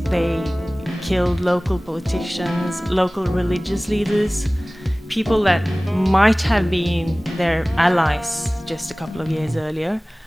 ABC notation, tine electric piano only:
X:1
M:4/4
L:1/8
Q:"Swing 16ths" 1/4=75
K:Ebdor
V:1 name="Tine electric piano"
[F,=A,_CD=E]4- [F,A,CDE] [F,A,CDE]2 z | [=D,A,B,^C^F]4- [D,A,B,CF] [D,A,B,CF]2 z | [E,G,B,DF]4- [E,G,B,DF] z3 |]